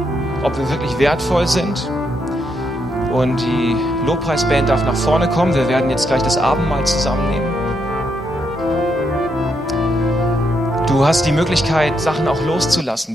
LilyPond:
<<
  \new Staff \with { instrumentName = "Pipe organ" } { \time 12/8 \key f \major \tempo 4. = 56 << { r1. | f''8 e''8 d''8 c''8. bes'16 a'8 bes'8 c''8 d''16 c''16 bes'8 a'16 g'16 a'16 bes'16 | c''8. d''16 e''8 d''8 c''8 g'8 a'8 c''8 bes'8 a'4. | } \\ { g'8. a'16 b'8 a'8 g'8 d'8 e'8 g'8 f'8 e'4. | f'8. g'16 a'16 f'16 e'16 d'16 c'16 d'16 e'16 f'16 g'2. | e'16 f'16 g'16 f'16 e'16 d'16 e'8. f'16 r16 e'16 f'16 g'16 f'16 e'16 d'16 e'16 f'16 g'16 f'16 e'16 d'16 c'16 | } >> }
  \new Staff \with { instrumentName = "Pipe organ" } { \clef bass \time 12/8 \key f \major <b,, b,>16 <c, c>16 <d, d>16 <c, c>16 <b,, b,>16 <a,, a,>16 <b,, b,>8. <c, c>16 <d, d>16 <b,, b,>16 <c, c>16 <d, d>16 <c, c>16 <b,, b,>16 <a,, a,>16 <b,, b,>16 <c, c>16 <d, d>16 <c, c>16 <b,, b,>16 <a,, a,>16 <g,, g,>16 | <a,, a,>4. <c, c>8 <bes,, bes,>8 <a,, a,>8 <g,, g,>4. <bes,, bes,>8 <c, c>8 <d, d>8 | <e, e>8 <d, d>8 <c, c>8 <bes,, bes,>4. <a,, a,>8 <f,, f,>8 <g,, g,>8 <a,, a,>8 <c, c>8 <bes,, bes,>8 | }
>>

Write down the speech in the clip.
ob wir wirklich wertvoll sind. Und die Lobpreisband darf nach vorne kommen. Wir werden jetzt gleich das Abendmahl zusammennehmen. Du hast die Möglichkeit, Sachen auch loszulassen,